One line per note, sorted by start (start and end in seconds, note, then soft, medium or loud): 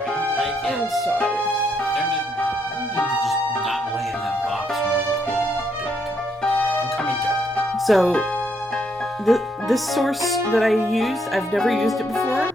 0.07 0.38 F4 medium
0.07 0.37 G#4 medium
0.07 0.37 C#5 medium
0.07 0.36 F5 medium
0.07 0.61 G5 loud
0.37 0.63 G#4 soft
0.37 0.63 C#5 soft
0.37 0.63 F5 medium
0.63 1.20 F4 soft
0.63 1.19 G#4 medium
0.63 1.21 C#5 medium
0.63 1.22 F5 medium
0.63 1.21 F5 medium
1.20 1.78 G#4 medium
1.20 1.79 C5 medium
1.20 1.79 D#5 medium
1.20 1.79 G#5 medium
1.20 1.81 G#5 loud
1.79 2.36 G4 medium
1.79 2.38 A#4 medium
1.79 2.38 D#5 medium
1.79 2.39 G5 medium
1.79 2.35 G5 loud
2.37 2.70 G4 medium
2.37 2.71 A#4 medium
2.37 2.70 D#5 soft
2.37 2.93 G5 medium
2.37 2.70 G5 medium
2.71 2.96 A#4 soft
2.71 2.96 D#5 soft
2.71 2.97 G5 soft
2.96 3.54 G4 medium
2.96 3.55 A#4 medium
2.96 3.54 D#5 medium
2.96 3.55 G5 medium
2.96 3.28 A#5 loud
3.29 3.83 A#5 medium
3.55 3.87 G4 medium
3.55 3.87 A#4 medium
3.55 3.86 D#5 medium
3.55 3.86 G5 medium
3.87 4.12 A#4 soft
3.87 4.12 D#5 soft
3.87 4.13 G5 medium
3.87 4.13 G5 soft
4.13 4.45 G4 soft
4.13 4.43 A#4 soft
4.13 4.43 D#5 soft
4.13 4.58 F5 medium
4.13 4.42 G5 medium
4.43 4.68 A#4 soft
4.43 4.69 D#5 soft
4.43 4.69 G5 soft
4.57 4.71 D#5 medium
4.69 5.26 D4 medium
4.69 5.28 A#4 medium
4.69 5.27 D5 medium
4.69 5.24 D5 loud
4.69 5.27 F5 medium
5.27 5.59 D4 medium
5.27 5.58 A#4 medium
5.27 5.57 D5 medium
5.27 5.58 F5 medium
5.27 5.72 F5 medium
5.58 5.84 A#4 soft
5.58 5.85 D5 soft
5.58 5.85 F5 soft
5.74 5.85 D#5 medium
5.85 6.16 D4 medium
5.85 6.16 A#4 medium
5.85 6.16 D5 soft
5.85 6.30 D5 medium
5.85 6.16 F5 medium
6.17 6.40 A#4 soft
6.17 6.42 D5 soft
6.17 6.42 F5 soft
6.42 6.98 G4 medium
6.42 6.98 A#4 medium
6.42 6.99 D#5 medium
6.42 6.96 D#5 medium
6.42 6.98 G5 medium
6.99 7.29 G4 medium
6.99 7.30 A#4 medium
6.99 7.29 D#5 medium
6.99 7.29 G5 medium
6.99 7.55 G5 loud
7.30 7.56 A#4 soft
7.30 7.55 D#5 soft
7.30 7.56 G5 soft
7.55 7.86 G4 soft
7.55 7.87 A#4 soft
7.55 7.87 D#5 medium
7.55 7.70 G5 medium
7.55 7.86 G5 medium
7.87 8.14 A#4 soft
7.87 8.13 D#5 soft
7.87 8.13 G5 soft
7.87 9.24 G#5 medium
8.14 8.70 G#4 medium
8.14 8.70 C5 medium
8.14 8.72 D#5 medium
8.14 8.72 G#5 medium
8.71 9.01 G#4 medium
8.71 9.01 C5 medium
8.71 9.01 D#5 medium
8.71 8.99 G#5 medium
9.00 9.26 C5 soft
9.00 9.26 D#5 soft
9.00 9.27 G#5 medium
9.27 9.59 G#4 soft
9.27 9.59 C5 medium
9.27 9.60 D#5 medium
9.27 9.59 G#5 medium
9.60 9.85 D#4 medium
9.60 9.87 C5 soft
9.60 9.87 D#5 soft
9.60 9.86 G#5 soft
9.87 10.02 C#4 medium
9.87 10.44 G#4 medium
9.87 10.44 C#5 medium
9.87 10.45 D#5 medium
9.87 10.44 F5 medium
10.20 10.72 F4 medium
10.44 11.00 G#4 soft
10.44 11.01 C#5 medium
10.44 11.00 D#5 medium
10.44 11.00 F5 medium
10.77 11.00 F4 medium
11.00 11.59 D#4 medium
11.00 11.58 G#4 soft
11.00 11.58 C#5 soft
11.00 11.58 D#5 soft
11.00 11.58 F5 soft
11.58 12.11 C#4 medium
11.58 12.13 F#4 medium
11.58 12.14 G#4 medium
11.58 12.14 C#5 medium
11.58 12.14 F#5 medium
12.14 12.45 F#4 soft
12.14 12.51 F#4 loud
12.14 12.44 G#4 medium
12.14 12.44 C#5 medium
12.14 12.43 F#5 medium
12.44 12.51 G#4 soft
12.44 12.51 C#5 soft
12.44 12.51 F#5 soft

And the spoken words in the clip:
I don't like it. I'm sorry. Don't it, you need to just not lay in that box when we're recording, dork. Don't call me dork. So, the this source that I used, I've never used it before,